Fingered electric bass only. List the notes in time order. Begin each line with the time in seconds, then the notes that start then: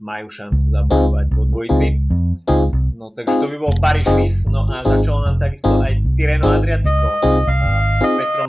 0.52 C#2
0.92 C#2
1.31 C2
1.71 C#2
2.10 F2
2.49 C#2
2.73 C2
3.68 F1
4.07 F#1
4.46 G#1
4.86 G#1
5.26 F1
5.65 G#1
5.89 G#1
6.05 C2
6.44 G#1
6.84 C#2
7.24 C2
7.47 C2
7.63 G#1